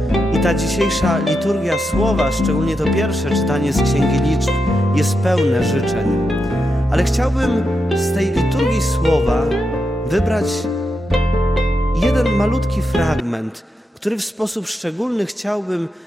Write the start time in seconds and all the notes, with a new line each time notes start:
0.09 A1 A2 G3 C4 E4
0.14 G4
0.33 G3 C4 E4 A4
0.81 C5
1.01 E2 E3 G3 C4 E4
1.27 D5
1.72 C5
1.92 A1 A2 G3 C4 E4
2.19 C5
2.38 G3 C4 E4
2.84 E2 E3 G3 C4 E4 A4
3.29 G3 C4 E4 A4
3.74 C2 C3 G3 A#3 F4
3.79 G4
3.98 G3 A#3 F4 A4
4.48 C5
4.66 G2 G3 A#3 F4
5.38 A#4
5.59 G1 G2 F3 A#3 D4 A4
5.83 G4
6.04 F3 A#3 D4
6.30 G#4
6.50 C2 C3 A#3 E4 G#4
6.96 A#3 E4 G#4
7.42 F2 F3 C4 D4 A4
7.65 C4 D4 A4
7.91 G4
8.34 C2 C3 C4 D4 A4
8.59 C5
9.05 A#4
9.26 A#1 A#3 D4 A4 C5
9.51 A4
9.72 D4 A4 C5
10.18 F2 F3
10.41 D4 A4 C5
10.64 D4 A4 C5
11.10 F1 F3 D4 A4 C5
11.33 D4 A4 C5
11.57 C5
12.02 C2 C3 D4 A4 C5 D5
12.26 C5
12.93 E1 E3 B3 D4 G#4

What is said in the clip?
I ta dzisiejsza liturgia słowa, szczególnie to pierwsze czytanie z Księgi Liczb, jest pełne życzeń. Ale chciałbym z tej liturgii słowa wybrać jeden malutki fragment, który w sposób szczególny chciałbym